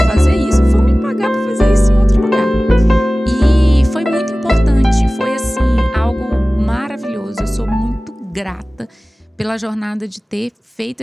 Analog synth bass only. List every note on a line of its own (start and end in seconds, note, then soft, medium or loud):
0.17 0.32 D2 loud
0.36 0.42 C2 soft
0.53 0.96 C2 medium
1.61 2.17 G1 loud
2.54 2.60 A1 medium
2.69 2.97 A1 medium
3.26 3.32 C2 soft
3.42 3.85 C2 medium
4.52 5.07 A1 loud
5.44 5.49 B1 soft
5.60 5.87 B1 medium
5.96 6.11 D2 medium
6.16 6.22 C2 soft
6.32 6.75 C2 medium
7.40 7.96 G1 loud
8.32 8.38 C2 soft
8.48 8.76 C2 loud
9.04 9.10 E2 soft
9.20 9.63 E2 medium